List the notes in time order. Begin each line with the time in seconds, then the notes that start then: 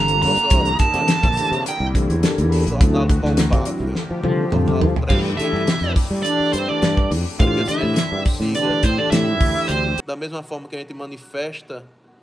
Already playing: G1 C3 D3 G3 A#3 C4 F4 A4 A#5
0.08 closed hi-hat
0.22 G2 A#5, open hi-hat
0.37 muted fretless electric bass stroke, closed hi-hat
0.50 C2 D3 E3 A3 D4 E4 G4 C5, kick, closed hi-hat
0.65 closed hi-hat
0.79 G4 A#4 A5, kick, snare, closed hi-hat
0.94 C3 E3 A3 D4 G4 A#4, closed hi-hat
1.08 snare, closed hi-hat
1.23 A#1 G4 C5, kick, closed hi-hat
1.37 E3 A3 D4 G4 C5, closed hi-hat
1.52 C3, closed hi-hat
1.66 G4 D5 G5, closed hi-hat
1.80 C2
1.94 E3 A3 D4 G4 C5, kick, closed hi-hat
2.10 E2, closed hi-hat
2.23 E3 D4 G4 A4 A#4, muted fretless electric bass stroke, snare, closed hi-hat
2.38 E2, closed hi-hat
2.52 open hi-hat
2.67 A#1, closed hi-hat
2.80 D2 E3 F#3 C4 D4 E4 F#4 A4, kick, closed hi-hat
3.09 E4 A4, kick, closed hi-hat
3.24 D2 F#3 C4 D4 E4 A4, snare
3.37 snare, closed hi-hat
3.52 C3 E4 A4, kick, closed hi-hat
3.65 F#3 C4 D4 E4 F#4, closed hi-hat
3.80 C2
3.94 D3 A3 F4 G4 A4, muted fretless electric bass stroke, snare
4.11 F3
4.23 D3 F3 G3 C4 F4 A4, high tom
4.52 F2 D3 G3 C4 F4 A4, mid tom
4.68 mid tom
4.81 F3, floor tom
4.96 muted fretless electric bass stroke, floor tom
5.09 G2 E3 A3 D4 E4 F4 G4 B4 F5, kick, crash
5.37 E3 A3 D4 E4 G4 A4 E5, muted fretless electric bass stroke, closed hi-hat
5.53 G2
5.67 snare, closed hi-hat
5.81 F2 G4 B4
5.96 kick, open hi-hat
6.11 G3
6.23 E3 A3 D4 G4 D5, closed hi-hat
6.40 muted fretless electric bass stroke
6.53 G2 C4 C5, closed hi-hat
6.68 E3 A3 D4 G4 B4 D5
6.82 G2, snare, closed hi-hat
6.97 kick
7.11 F2 G4 D5, open hi-hat
7.39 A2 D3 E3 A3 C4 D4 F4 G4 C5 F5, kick, closed hi-hat
7.56 snare
7.68 E3 A3 D4 E4 G4 C5 E5, muted fretless electric bass stroke, closed hi-hat
7.83 A2
7.96 snare, closed hi-hat
8.12 G2 G4 C5
8.25 kick, open hi-hat
8.40 A2, snare
8.54 E3 A3 D4 G4 B4 D5, closed hi-hat
8.70 muted fretless electric bass stroke
8.83 A2 C4 C5, kick, closed hi-hat
8.98 E3 A3 D4 G4 A4 D5
9.11 A2 E4 E5, snare, closed hi-hat
9.40 D2 E3 A3 C4 D4 E4 G4 C5, kick, open hi-hat
9.68 D2 C4 C5, closed hi-hat